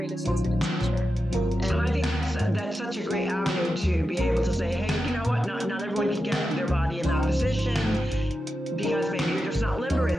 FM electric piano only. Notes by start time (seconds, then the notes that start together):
Already playing: F#3 D#4 F4 C#5
0.24 F#3 D#4 F4 C5
1.31 F#3 C4 F4 A#4
3.10 F#3 C4 F4 G#4
4.17 G#3 C4 C#4 A#4
5.96 G#3 C4 C#4 G#4
7.03 F3 C#4 D#4 C5
8.82 F3 C#4 D#4 A#4
9.89 F#3 D#4 F4 C#5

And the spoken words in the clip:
you listen to the teacher. And, and I think that's that's such a great avenue to be able to say, hey, you know what? Not not everyone can get their body in that position because maybe you're just not limber in